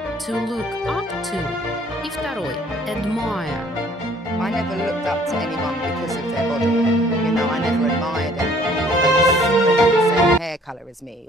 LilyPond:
<<
  \new Staff \with { instrumentName = "Violin section" } { \time 4/4 \key bes \major \tempo 4 = 116 d''8 f''8 g''4 f''4. ees''8~ | ees''8 d''8 c''8 bes'8 d''8 c''8 d''8 bes'8 | a'8 c''8 d''4 c''4. bes'8~ | bes'4. a'8 c''8 bes'8 c''8 r8 |
ees''4 c'''4 bes''4 a''8 f''8 | }
  \new Staff \with { instrumentName = "Violin section" } { \time 4/4 \key bes \major <bes' d''>8 <bes' d''>8 <bes' d''>8 <bes' d''>8 <bes' d''>8 <bes' d''>8 <bes' d''>8 <bes' d''>8 | <a' ees''>8 <a' ees''>8 <a' ees''>8 <a' ees''>8 <bes' f''>8 <bes' f''>8 <bes' f''>8 <bes' f''>8 | <a' f''>8 <a' f''>8 <a' f''>8 <a' f''>8 <a' f''>8 <a' f''>8 <a' f''>8 <a' f''>8 | <bes' e''>8 <bes' e''>8 <bes' e''>8 <bes' e''>8 <a' f''>8 <a' f''>8 <a' f''>8 <a' f''>8 |
<a' f''>16 r16 <a' f''>16 <a' f''>16 <a' f''>16 <a' f''>16 <a' f''>16 <a' f''>16 <bes' f''>16 r8 <bes' f''>16 r8 <bes' f''>16 <bes' f''>16 | }
  \new Staff \with { instrumentName = "Viola section" } { \time 4/4 \key bes \major d'8 f'8 g'4 f'4. ees'8~ | ees'8 d'8 c'8 bes8 d'8 c'8 d'8 bes8 | a8 c'8 d'4 c'4. bes8~ | bes4. a8 c'8 bes8 c'8 r8 |
ees'4 c''4 bes'4 a'8 f'8 | }
  \new Staff \with { instrumentName = "Cello section" } { \clef bass \time 4/4 \key bes \major r2 f4 d4 | ees2 f2 | f2 a8 g8 f4 | e8 d8 e4 f2 |
g8 f8 ees8 f8 g8 f8 f4 | }
  \new Staff \with { instrumentName = "Double bass section" } { \clef bass \time 4/4 \key bes \major bes,,8 bes,,8 bes,,8 bes,,8 bes,,8 bes,,8 bes,,8 bes,,8 | c,8 c,8 c,8 c,8 bes,,8 bes,,8 bes,,8 bes,,8 | f,8 f,8 f,8 f,8 f,8 f,8 f,8 f,8 | g,8 g,8 g,8 g,8 f,8 f,8 f,8 f,8 |
ees,16 r16 ees,16 ees,16 ees,16 ees,16 ees,16 ees,16 d,16 r8 d,16 r8 d,16 d,16 | }
>>